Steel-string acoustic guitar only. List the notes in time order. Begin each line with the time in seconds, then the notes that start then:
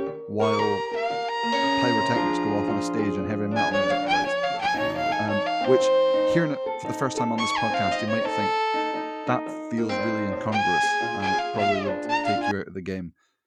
Already playing: A#4
0.06 D#3
0.40 A#4
0.57 D#3 G4
0.91 A#4
1.10 D#3
1.43 A#3
1.52 C#4
1.62 C#3
1.94 C3
2.13 A#2 F3 D4 F4 G#4
2.47 G#4
2.67 A#2 F4
2.99 G#4
3.17 A#2
3.51 D4
3.70 G#2
4.02 G2
4.22 F2
4.54 A4
4.74 F2 D#4
5.08 A4
5.28 F2
5.61 C4
5.80 F2
6.14 D#4
6.31 F2
6.66 A4
6.84 F2 D#4
7.17 A4
7.35 F2
7.70 C4
7.88 F2
8.21 D#4
8.40 F2
8.74 D#4
8.94 F2 D#4
9.27 D#4
9.46 F2
9.78 A#3
9.89 C4
9.98 G2
10.32 A2
10.50 A#2
10.83 G#4
11.01 A#2 F4
11.34 G#4
11.55 A#2
11.87 D4
12.05 A#2
12.37 F4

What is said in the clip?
while pyrotechnics go off on a stage and heavy metal music plays. Um, which hearing it for the first time on this podcast, you might think that feels really incongruous and it probably would take you out of the game.